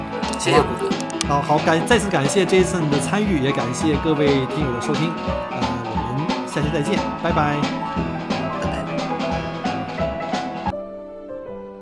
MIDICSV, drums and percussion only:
0, 0, Header, 1, 2, 480
1, 0, Start_track
1, 0, Key_signature, 4, "major"
1, 0, Tempo, 336889
1, 1762, Time_signature, 4, 2, 24, 8
1, 15251, End_track
2, 0, Start_track
2, 0, Title_t, "Drums"
2, 163, Note_on_c, 9, 38, 36
2, 306, Note_off_c, 9, 38, 0
2, 319, Note_on_c, 9, 38, 126
2, 319, Note_on_c, 9, 44, 88
2, 461, Note_off_c, 9, 38, 0
2, 461, Note_off_c, 9, 44, 0
2, 639, Note_on_c, 9, 38, 39
2, 726, Note_off_c, 9, 38, 0
2, 726, Note_on_c, 9, 38, 39
2, 804, Note_on_c, 9, 36, 121
2, 807, Note_off_c, 9, 38, 0
2, 807, Note_on_c, 9, 38, 35
2, 946, Note_off_c, 9, 36, 0
2, 950, Note_off_c, 9, 38, 0
2, 1114, Note_on_c, 9, 38, 34
2, 1257, Note_off_c, 9, 38, 0
2, 1288, Note_on_c, 9, 38, 127
2, 1288, Note_on_c, 9, 44, 97
2, 1431, Note_off_c, 9, 38, 0
2, 1431, Note_off_c, 9, 44, 0
2, 1592, Note_on_c, 9, 38, 37
2, 1676, Note_off_c, 9, 38, 0
2, 1676, Note_on_c, 9, 38, 34
2, 1756, Note_off_c, 9, 38, 0
2, 1756, Note_on_c, 9, 38, 34
2, 1760, Note_on_c, 9, 36, 111
2, 1899, Note_off_c, 9, 38, 0
2, 1903, Note_off_c, 9, 36, 0
2, 2070, Note_on_c, 9, 38, 37
2, 2157, Note_off_c, 9, 38, 0
2, 2157, Note_on_c, 9, 38, 32
2, 2245, Note_off_c, 9, 38, 0
2, 2245, Note_on_c, 9, 38, 108
2, 2245, Note_on_c, 9, 44, 88
2, 2387, Note_off_c, 9, 38, 0
2, 2387, Note_off_c, 9, 44, 0
2, 2551, Note_on_c, 9, 38, 38
2, 2644, Note_off_c, 9, 38, 0
2, 2644, Note_on_c, 9, 38, 37
2, 2720, Note_off_c, 9, 38, 0
2, 2720, Note_on_c, 9, 38, 35
2, 2721, Note_on_c, 9, 36, 107
2, 2862, Note_off_c, 9, 38, 0
2, 2864, Note_off_c, 9, 36, 0
2, 3034, Note_on_c, 9, 38, 33
2, 3177, Note_off_c, 9, 38, 0
2, 3200, Note_on_c, 9, 38, 123
2, 3200, Note_on_c, 9, 44, 93
2, 3342, Note_off_c, 9, 38, 0
2, 3342, Note_off_c, 9, 44, 0
2, 3514, Note_on_c, 9, 38, 40
2, 3598, Note_off_c, 9, 38, 0
2, 3598, Note_on_c, 9, 38, 38
2, 3678, Note_off_c, 9, 38, 0
2, 3678, Note_on_c, 9, 36, 108
2, 3678, Note_on_c, 9, 38, 35
2, 3820, Note_off_c, 9, 38, 0
2, 3821, Note_off_c, 9, 36, 0
2, 3995, Note_on_c, 9, 38, 40
2, 4079, Note_off_c, 9, 38, 0
2, 4079, Note_on_c, 9, 38, 30
2, 4158, Note_off_c, 9, 38, 0
2, 4158, Note_on_c, 9, 38, 110
2, 4158, Note_on_c, 9, 44, 84
2, 4301, Note_off_c, 9, 38, 0
2, 4301, Note_off_c, 9, 44, 0
2, 4473, Note_on_c, 9, 38, 38
2, 4553, Note_off_c, 9, 38, 0
2, 4553, Note_on_c, 9, 38, 40
2, 4632, Note_off_c, 9, 38, 0
2, 4632, Note_on_c, 9, 38, 36
2, 4634, Note_on_c, 9, 36, 112
2, 4774, Note_off_c, 9, 38, 0
2, 4777, Note_off_c, 9, 36, 0
2, 4952, Note_on_c, 9, 38, 36
2, 5094, Note_off_c, 9, 38, 0
2, 5112, Note_on_c, 9, 38, 76
2, 5112, Note_on_c, 9, 44, 98
2, 5255, Note_off_c, 9, 38, 0
2, 5255, Note_off_c, 9, 44, 0
2, 5425, Note_on_c, 9, 43, 95
2, 5568, Note_off_c, 9, 43, 0
2, 5593, Note_on_c, 9, 36, 115
2, 5598, Note_on_c, 9, 38, 34
2, 5736, Note_off_c, 9, 36, 0
2, 5740, Note_off_c, 9, 38, 0
2, 5915, Note_on_c, 9, 38, 35
2, 5997, Note_off_c, 9, 38, 0
2, 5997, Note_on_c, 9, 38, 34
2, 6079, Note_off_c, 9, 38, 0
2, 6079, Note_on_c, 9, 38, 122
2, 6079, Note_on_c, 9, 44, 94
2, 6222, Note_off_c, 9, 38, 0
2, 6222, Note_off_c, 9, 44, 0
2, 6394, Note_on_c, 9, 38, 42
2, 6472, Note_off_c, 9, 38, 0
2, 6472, Note_on_c, 9, 38, 43
2, 6552, Note_off_c, 9, 38, 0
2, 6552, Note_on_c, 9, 38, 33
2, 6554, Note_on_c, 9, 36, 114
2, 6695, Note_off_c, 9, 38, 0
2, 6696, Note_off_c, 9, 36, 0
2, 6874, Note_on_c, 9, 38, 35
2, 7016, Note_off_c, 9, 38, 0
2, 7037, Note_on_c, 9, 38, 127
2, 7037, Note_on_c, 9, 44, 103
2, 7179, Note_off_c, 9, 38, 0
2, 7179, Note_off_c, 9, 44, 0
2, 7354, Note_on_c, 9, 38, 39
2, 7439, Note_off_c, 9, 38, 0
2, 7439, Note_on_c, 9, 38, 37
2, 7511, Note_off_c, 9, 38, 0
2, 7511, Note_on_c, 9, 38, 33
2, 7514, Note_on_c, 9, 36, 113
2, 7653, Note_off_c, 9, 38, 0
2, 7656, Note_off_c, 9, 36, 0
2, 7835, Note_on_c, 9, 38, 37
2, 7915, Note_off_c, 9, 38, 0
2, 7915, Note_on_c, 9, 38, 30
2, 8001, Note_off_c, 9, 38, 0
2, 8001, Note_on_c, 9, 38, 117
2, 8001, Note_on_c, 9, 44, 98
2, 8143, Note_off_c, 9, 38, 0
2, 8143, Note_off_c, 9, 44, 0
2, 8312, Note_on_c, 9, 38, 38
2, 8401, Note_off_c, 9, 38, 0
2, 8401, Note_on_c, 9, 38, 40
2, 8475, Note_on_c, 9, 36, 112
2, 8480, Note_off_c, 9, 38, 0
2, 8480, Note_on_c, 9, 38, 38
2, 8617, Note_off_c, 9, 36, 0
2, 8622, Note_off_c, 9, 38, 0
2, 8787, Note_on_c, 9, 38, 34
2, 8930, Note_off_c, 9, 38, 0
2, 8957, Note_on_c, 9, 38, 127
2, 8957, Note_on_c, 9, 44, 97
2, 9099, Note_off_c, 9, 38, 0
2, 9099, Note_off_c, 9, 44, 0
2, 9272, Note_on_c, 9, 38, 37
2, 9415, Note_off_c, 9, 38, 0
2, 9433, Note_on_c, 9, 36, 115
2, 9437, Note_on_c, 9, 38, 35
2, 9576, Note_off_c, 9, 36, 0
2, 9580, Note_off_c, 9, 38, 0
2, 9748, Note_on_c, 9, 38, 37
2, 9890, Note_off_c, 9, 38, 0
2, 9916, Note_on_c, 9, 38, 109
2, 9916, Note_on_c, 9, 44, 90
2, 10058, Note_off_c, 9, 38, 0
2, 10058, Note_off_c, 9, 44, 0
2, 10224, Note_on_c, 9, 38, 43
2, 10311, Note_off_c, 9, 38, 0
2, 10311, Note_on_c, 9, 38, 41
2, 10387, Note_off_c, 9, 38, 0
2, 10387, Note_on_c, 9, 38, 38
2, 10392, Note_on_c, 9, 36, 118
2, 10529, Note_off_c, 9, 38, 0
2, 10534, Note_off_c, 9, 36, 0
2, 10699, Note_on_c, 9, 38, 35
2, 10842, Note_off_c, 9, 38, 0
2, 10862, Note_on_c, 9, 38, 121
2, 10862, Note_on_c, 9, 44, 105
2, 11005, Note_off_c, 9, 38, 0
2, 11005, Note_off_c, 9, 44, 0
2, 11179, Note_on_c, 9, 38, 41
2, 11267, Note_off_c, 9, 38, 0
2, 11267, Note_on_c, 9, 38, 37
2, 11343, Note_off_c, 9, 38, 0
2, 11343, Note_on_c, 9, 38, 36
2, 11347, Note_on_c, 9, 36, 111
2, 11485, Note_off_c, 9, 38, 0
2, 11490, Note_off_c, 9, 36, 0
2, 11658, Note_on_c, 9, 38, 39
2, 11801, Note_off_c, 9, 38, 0
2, 11827, Note_on_c, 9, 38, 114
2, 11827, Note_on_c, 9, 44, 90
2, 11969, Note_off_c, 9, 38, 0
2, 11969, Note_off_c, 9, 44, 0
2, 12134, Note_on_c, 9, 38, 38
2, 12219, Note_off_c, 9, 38, 0
2, 12219, Note_on_c, 9, 38, 41
2, 12299, Note_off_c, 9, 38, 0
2, 12299, Note_on_c, 9, 38, 34
2, 12304, Note_on_c, 9, 36, 118
2, 12442, Note_off_c, 9, 38, 0
2, 12446, Note_off_c, 9, 36, 0
2, 12618, Note_on_c, 9, 38, 37
2, 12760, Note_off_c, 9, 38, 0
2, 12787, Note_on_c, 9, 38, 77
2, 12787, Note_on_c, 9, 44, 98
2, 12930, Note_off_c, 9, 38, 0
2, 12930, Note_off_c, 9, 44, 0
2, 13098, Note_on_c, 9, 38, 110
2, 13240, Note_off_c, 9, 38, 0
2, 13265, Note_on_c, 9, 38, 34
2, 13265, Note_on_c, 9, 49, 102
2, 13268, Note_on_c, 9, 36, 111
2, 13407, Note_off_c, 9, 38, 0
2, 13407, Note_off_c, 9, 49, 0
2, 13410, Note_off_c, 9, 36, 0
2, 13580, Note_on_c, 9, 38, 40
2, 13723, Note_off_c, 9, 38, 0
2, 13749, Note_on_c, 9, 38, 103
2, 13749, Note_on_c, 9, 44, 83
2, 13891, Note_off_c, 9, 38, 0
2, 13891, Note_off_c, 9, 44, 0
2, 14069, Note_on_c, 9, 38, 37
2, 14146, Note_off_c, 9, 38, 0
2, 14146, Note_on_c, 9, 38, 41
2, 14235, Note_on_c, 9, 36, 107
2, 14237, Note_off_c, 9, 38, 0
2, 14237, Note_on_c, 9, 38, 35
2, 14377, Note_off_c, 9, 36, 0
2, 14379, Note_off_c, 9, 38, 0
2, 14548, Note_on_c, 9, 38, 34
2, 14634, Note_off_c, 9, 38, 0
2, 14634, Note_on_c, 9, 38, 39
2, 14719, Note_off_c, 9, 38, 0
2, 14719, Note_on_c, 9, 38, 123
2, 14719, Note_on_c, 9, 44, 96
2, 14862, Note_off_c, 9, 38, 0
2, 14862, Note_off_c, 9, 44, 0
2, 15038, Note_on_c, 9, 38, 38
2, 15121, Note_off_c, 9, 38, 0
2, 15121, Note_on_c, 9, 38, 38
2, 15199, Note_on_c, 9, 36, 117
2, 15204, Note_off_c, 9, 38, 0
2, 15204, Note_on_c, 9, 38, 34
2, 15251, Note_off_c, 9, 36, 0
2, 15251, Note_off_c, 9, 38, 0
2, 15251, End_track
0, 0, End_of_file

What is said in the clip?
嗯，谢谢谷歌。好好感再次感谢 Jason 的参与，也感谢各位听友的收听。呃，我们下期再见，拜拜。嗯，拜拜。